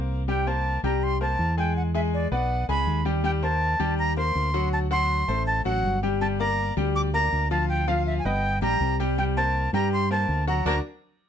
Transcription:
0.00 0.77 C2 medium
0.00 0.21 A#3 medium
0.00 0.21 A#4 medium
0.00 0.21 C5 medium
0.28 0.43 G3 medium
0.28 0.43 G4 medium
0.28 0.43 G5 medium
0.28 0.49 G5 medium
0.47 0.77 A#3 medium
0.47 0.77 A#4 medium
0.47 0.77 C5 medium
0.47 0.84 A5 medium
0.83 1.35 C2 medium
0.83 1.14 G3 medium
0.83 1.14 G4 medium
0.83 1.14 G5 medium
0.83 1.05 A#5 medium
1.03 1.21 C6 loud
1.21 1.51 A#3 medium
1.21 1.51 A#4 medium
1.21 1.51 C5 medium
1.21 1.56 A5 loud
1.39 2.26 E2 medium
1.57 1.88 G#3 medium
1.57 1.88 G#4 medium
1.57 1.75 G5 medium
1.57 1.88 G#5 medium
1.77 1.83 F#5 medium
1.94 2.25 G#3 medium
1.94 2.25 G#4 medium
1.94 2.01 E5 medium
1.94 2.25 G#5 medium
2.14 2.31 D5 medium
2.31 2.66 B1 medium
2.31 2.62 B3 medium
2.31 2.62 B4 medium
2.31 2.62 D5 medium
2.31 2.67 F#5 medium
2.69 2.86 C#2 medium
2.69 2.99 G#3 medium
2.69 2.99 G#4 medium
2.69 2.99 G#5 medium
2.69 3.04 B5 loud
2.87 3.74 D#2 loud
3.05 3.21 G3 medium
3.05 3.21 G4 medium
3.05 3.21 G5 medium
3.24 3.39 G3 medium
3.24 3.39 G4 medium
3.24 3.40 G5 medium
3.24 3.31 G5 loud
3.42 3.73 A#3 medium
3.42 3.73 A#4 medium
3.42 3.73 C5 medium
3.42 3.95 A5 loud
3.80 4.32 D#2 medium
3.80 4.10 G3 medium
3.80 4.10 G4 medium
3.80 4.11 G5 medium
3.99 4.16 A#5 loud
4.17 4.47 A#3 medium
4.17 4.48 A#4 medium
4.17 4.48 C5 medium
4.17 4.69 C6 loud
4.35 5.22 D2 medium
4.54 4.84 F#3 medium
4.54 4.85 F#4 medium
4.54 4.85 F#5 medium
4.73 4.79 A5 medium
4.91 5.21 F#3 medium
4.91 5.21 F#4 medium
4.91 5.22 F#5 medium
4.91 5.43 C6 loud
5.28 5.63 A1 medium
5.28 5.59 A3 medium
5.28 5.59 A4 medium
5.28 5.59 C5 medium
5.47 5.64 A5 loud
5.65 5.83 A1 medium
5.65 5.96 F#3 medium
5.65 5.96 F#4 medium
5.65 6.00 F#5 loud
5.65 5.96 F#5 medium
5.84 6.71 G1 medium
6.03 6.18 G3 medium
6.03 6.18 G4 medium
6.03 6.18 G5 medium
6.21 6.36 G3 medium
6.21 6.36 G4 medium
6.21 6.37 G5 medium
6.21 6.27 A5 loud
6.40 6.70 A#3 medium
6.40 6.70 A#4 medium
6.40 6.70 D5 medium
6.40 6.74 A#5 loud
6.77 7.28 D2 loud
6.77 7.07 G3 medium
6.77 7.07 G4 medium
6.77 7.08 G5 medium
6.96 7.02 D6 loud
7.14 7.44 A#3 medium
7.14 7.44 A#4 medium
7.14 7.44 D5 medium
7.14 7.48 A#5 loud
7.32 8.19 D2 medium
7.51 7.81 F3 medium
7.51 7.81 F4 medium
7.51 7.82 F5 medium
7.51 7.68 A5 loud
7.69 7.90 G5 medium
7.88 8.18 F3 medium
7.88 8.18 F4 medium
7.88 8.06 F5 medium
7.88 8.19 F5 medium
8.06 8.17 E5 medium
8.19 8.26 G#5 medium
8.25 8.59 G1 loud
8.25 8.55 B3 medium
8.25 8.56 B4 medium
8.25 8.56 D#5 medium
8.25 8.61 G5 loud
8.62 8.79 A#1 medium
8.62 8.92 G3 medium
8.62 8.92 G4 medium
8.62 8.93 G5 medium
8.62 8.97 A#5 loud
8.80 9.67 C2 medium
9.00 9.15 G3 medium
9.00 9.15 G4 medium
9.00 9.15 G5 medium
9.18 9.33 G3 medium
9.18 9.33 G4 medium
9.18 9.24 G5 medium
9.18 9.33 G5 medium
9.37 9.67 A#3 medium
9.37 9.67 A#4 medium
9.37 9.67 C5 medium
9.37 9.71 A5 loud
9.73 10.25 G2 loud
9.73 10.04 G3 medium
9.73 10.04 G4 medium
9.73 10.04 G5 medium
9.73 9.91 A#5 medium
9.93 10.10 C6 loud
10.11 10.41 A#3 medium
10.11 10.41 A#4 medium
10.11 10.41 C5 medium
10.11 10.45 A5 loud
10.29 10.63 D2 loud
10.47 10.62 F#3 medium
10.47 10.63 F#4 medium
10.47 10.63 F#5 medium
10.47 10.65 A#5 medium
10.65 10.79 D2 loud
10.65 10.75 A#3 medium
10.65 10.75 C4 loud
10.65 10.78 D4 medium
10.65 10.75 D4 medium
10.65 10.78 F#4 loud
10.65 10.78 A#4 medium
10.65 10.79 A#5 medium

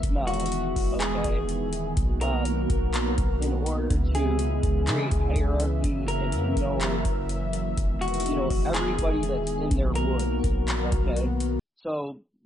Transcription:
0.00 0.73 E1 loud
0.00 3.87 D#3 medium
0.00 1.95 E3 medium
0.00 1.95 G#3 medium
0.00 5.80 B3 medium
0.00 1.93 E5 medium
0.00 kick loud
0.00 closed hi-hat medium
0.27 0.96 F#4 medium
0.27 closed hi-hat soft
0.34 closed hi-hat medium
0.40 closed hi-hat medium
0.46 closed hi-hat medium
0.52 closed hi-hat medium
0.76 1.23 E1 loud
0.76 kick medium
0.76 open hi-hat medium
1.00 1.93 G#4 medium
1.00 clap loud
1.00 closed hi-hat medium
1.24 1.62 E1 loud
1.24 kick medium
1.24 closed hi-hat medium
1.49 closed hi-hat medium
1.61 1.95 D#1 loud
1.73 closed hi-hat medium
1.97 2.67 B1 loud
1.97 3.89 F#3 medium
1.97 3.89 A#3 medium
1.97 3.89 F#4 medium
1.97 kick loud
1.97 closed hi-hat medium
2.21 3.38 A#4 medium
2.21 closed hi-hat medium
2.45 closed hi-hat medium
2.70 2.95 B1 loud
2.70 kick medium
2.70 closed hi-hat medium
2.94 3.07 A#1 loud
2.94 clap loud
2.94 closed hi-hat medium
3.06 3.17 B1 loud
3.18 3.88 B1 loud
3.18 kick medium
3.18 closed hi-hat medium
3.42 closed hi-hat medium
3.66 closed hi-hat medium
3.90 4.60 C#2 loud
3.90 7.74 C#3 medium
3.90 9.67 E3 medium
3.90 5.82 G#3 medium
3.90 9.67 E5 medium
3.90 kick loud
3.90 closed hi-hat medium
4.15 5.80 G#4 medium
4.15 closed hi-hat medium
4.39 closed hi-hat medium
4.63 4.89 C#2 loud
4.63 kick medium
4.63 closed hi-hat medium
4.87 5.10 C#3 loud
4.87 clap loud
4.87 closed hi-hat medium
5.11 5.35 C#2 loud
5.11 kick medium
5.11 closed hi-hat medium
5.36 5.82 C#2 loud
5.36 kick medium
5.36 closed hi-hat medium
5.60 closed hi-hat medium
5.84 6.34 F#1 loud
5.84 7.76 F#3 medium
5.84 7.76 A#3 medium
5.84 kick loud
5.84 closed hi-hat medium
6.08 7.25 A#4 medium
6.08 closed hi-hat medium
6.32 6.55 F#2 loud
6.32 closed hi-hat medium
6.57 7.03 F#1 loud
6.57 kick medium
6.57 closed hi-hat medium
6.81 clap loud
6.81 closed hi-hat medium
7.05 7.75 F#1 loud
7.05 kick medium
7.05 closed hi-hat medium
7.29 closed hi-hat medium
7.53 closed hi-hat medium
7.78 8.47 E1 loud
7.78 11.60 D#3 medium
7.78 9.69 G#3 medium
7.78 11.60 B3 medium
7.78 kick loud
7.78 closed hi-hat medium
8.01 8.70 F#4 medium
8.01 closed hi-hat soft
8.08 closed hi-hat medium
8.14 closed hi-hat medium
8.20 closed hi-hat medium
8.26 closed hi-hat medium
8.50 8.97 E1 loud
8.50 kick medium
8.50 open hi-hat medium
8.74 9.67 G#4 medium
8.74 clap loud
8.74 closed hi-hat medium
8.99 9.36 E1 loud
8.99 kick medium
8.99 closed hi-hat medium
9.23 closed hi-hat medium
9.35 9.69 D#1 loud
9.47 closed hi-hat medium
9.71 10.41 B1 loud
9.71 11.60 F#3 medium
9.71 11.60 A#3 medium
9.71 11.60 F#4 medium
9.71 kick loud
9.71 closed hi-hat medium
9.95 11.12 A#4 medium
9.95 closed hi-hat medium
10.20 closed hi-hat medium
10.44 10.69 B1 loud
10.44 kick medium
10.44 closed hi-hat medium
10.68 10.81 A#1 loud
10.68 clap loud
10.68 closed hi-hat medium
10.80 10.91 B1 medium
10.92 11.60 B1 loud
10.92 kick medium
10.92 closed hi-hat medium
11.16 closed hi-hat medium
11.40 closed hi-hat medium

